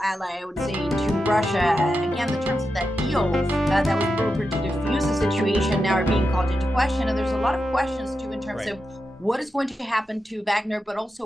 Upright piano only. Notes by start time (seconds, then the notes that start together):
0.57 E3 E4 E5
0.92 G3 G4 A4
1.25 E3 E4 E5
1.43 G3 G4 A4
1.78 D3 D4 E5
2.11 A3 A4 C5
2.46 A3 A4 C5
2.81 A3 A4 C5
3.16 F3 F4 F5
3.33 F3 F4 F5
3.67 C4 C5 D5
4.01 F3 F4 F5
4.18 C4 C5 D5
4.52 E3 E4 E5
4.85 G3 G4 B4
5.21 G3 G4 B4
5.55 G3 G4 B4
5.89 E3 E4 E5
6.06 C3 G3 C4 D4 E4 B4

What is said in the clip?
ally, I would say, to Russia. Again, the terms of that deal uh, that was brokered to defuse the situation now are being called into question question, and there's a lot of questions too in terms right. of what is going to happen to Wagner, but also